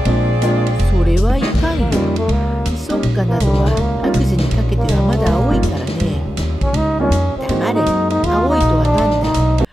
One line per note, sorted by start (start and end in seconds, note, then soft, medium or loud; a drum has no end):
0.00 1.17 C4 medium
0.00 1.17 F4 medium
0.00 1.17 G#4 medium
0.00 1.17 D5 medium
0.05 0.76 A#1 medium
0.05 0.27 G#3 medium
0.05 0.27 A#3 medium
0.05 0.27 C4 medium
0.05 0.28 D4 medium
0.05 0.28 F4 medium
0.05 ride medium
0.42 0.64 G#3 medium
0.42 0.64 A#3 medium
0.42 0.64 C4 medium
0.42 0.65 D4 medium
0.42 0.65 F4 medium
0.42 hi-hat pedal medium
0.42 ride medium
0.67 ride medium
0.79 1.37 F1 medium
0.79 ride medium
1.16 hi-hat pedal medium
1.30 mid tom soft
1.40 1.50 F4 medium
1.40 1.50 G4 medium
1.40 1.50 C#5 medium
1.40 1.50 D#5 medium
1.40 muted upright bass stroke soft
1.40 snare medium
1.54 1.90 D#2 medium
1.54 7.45 D#3 medium
1.54 7.45 G3 medium
1.54 7.45 C#4 medium
1.54 7.45 F4 medium
1.54 kick medium
1.54 snare soft
1.54 crash medium
1.78 1.96 A#3 medium
1.78 kick soft
1.91 2.27 F2 medium
1.91 2.13 G3 soft
1.91 2.17 G3 medium
1.91 2.13 A#3 soft
1.91 2.14 C#4 soft
1.91 2.14 D#4 soft
1.91 2.14 F4 medium
1.91 hi-hat pedal medium
1.91 ride medium
2.16 2.33 A3 medium
2.16 ride soft
2.28 2.64 C#2 medium
2.28 2.67 A#3 medium
2.28 ride medium
2.65 2.88 D#2 medium
2.65 hi-hat pedal medium
2.65 ride medium
2.89 3.02 G3 medium
2.89 3.02 A#3 medium
2.89 3.03 C#4 medium
2.89 3.03 D#4 medium
2.89 3.03 G4 medium
2.89 muted upright bass stroke soft
2.89 ride soft
3.03 3.39 A#1 medium
3.03 ride medium
3.29 3.46 A#3 medium
3.40 3.76 C2 medium
3.40 hi-hat pedal medium
3.40 ride medium
3.44 3.69 G3 medium
3.53 snare soft
3.65 3.83 A3 medium
3.65 snare soft
3.77 4.00 C#2 medium
3.77 ride medium
3.81 4.16 A#3 medium
4.01 4.14 G3 medium
4.01 4.14 A#3 medium
4.01 4.14 C#4 medium
4.01 4.15 D#4 medium
4.01 4.14 F4 medium
4.01 muted upright bass stroke soft
4.14 4.50 C2 medium
4.14 hi-hat pedal soft
4.14 ride medium
4.38 snare medium
4.38 ride soft
4.51 4.87 A#1 medium
4.51 ride medium
4.78 4.95 A#3 medium
4.88 5.25 C2 medium
4.88 hi-hat pedal medium
4.88 ride medium
4.93 5.17 G3 medium
5.13 5.31 A3 medium
5.13 ride soft
5.26 5.38 C#2 loud
5.26 ride medium
5.30 5.65 A#3 medium
5.38 5.50 A#1 medium
5.50 5.62 G1 medium
5.50 5.62 G3 medium
5.50 5.62 A#3 medium
5.50 5.62 C#4 medium
5.50 5.62 D#4 medium
5.50 5.62 F4 medium
5.62 5.99 F2 medium
5.62 hi-hat pedal medium
5.62 ride medium
5.76 snare soft
5.87 snare soft
5.87 ride soft
6.00 6.13 G2 medium
6.00 ride medium
6.13 6.25 D#2 medium
6.26 6.37 C#2 medium
6.37 6.60 D#2 medium
6.37 snare soft
6.37 hi-hat pedal soft
6.37 ride medium
6.61 6.79 C#4 medium
6.61 muted upright bass stroke soft
6.61 kick medium
6.61 ride soft
6.73 7.09 C#2 medium
6.73 7.00 D#4 medium
6.73 ride medium
7.00 7.11 G3 medium
7.00 7.11 A#3 medium
7.00 7.11 C#4 medium
7.00 7.34 C#4 medium
7.00 7.12 D#4 medium
7.00 7.12 F4 medium
7.10 7.33 F2 medium
7.10 hi-hat pedal medium
7.10 ride medium
7.35 7.72 C4 medium
7.35 muted upright bass stroke soft
7.48 7.85 G#2 medium
7.48 8.96 G#3 medium
7.48 8.53 G#3 medium
7.48 8.96 A#3 medium
7.48 8.53 A#3 medium
7.48 9.65 C4 medium
7.48 8.53 C4 soft
7.48 8.53 D#4 medium
7.48 8.96 F#4 medium
7.48 8.53 F#4 medium
7.48 ride medium
7.75 8.09 D#4 medium
7.86 8.22 F#2 medium
7.86 hi-hat pedal soft
7.86 ride medium
8.10 8.27 D#4 medium
8.10 ride soft
8.23 8.59 D#2 medium
8.23 8.48 F4 loud
8.23 ride medium
8.49 8.83 D#4 medium
8.60 8.97 A#1 loud
8.60 hi-hat pedal medium
8.60 ride medium
8.85 9.24 D4 medium
8.85 ride soft
8.96 9.34 A1 medium
8.96 9.65 F#3 medium
8.96 9.65 A3 medium
8.96 9.65 D#4 medium
8.96 ride medium
9.10 snare soft
9.23 9.60 D#4 medium
9.23 snare soft
9.34 9.65 B1 medium
9.34 hi-hat pedal medium
9.34 ride medium
9.58 9.65 A3 medium
9.58 9.65 B3 medium
9.58 9.65 C4 medium
9.58 9.65 D#4 medium
9.58 9.65 F#4 medium
9.58 ride soft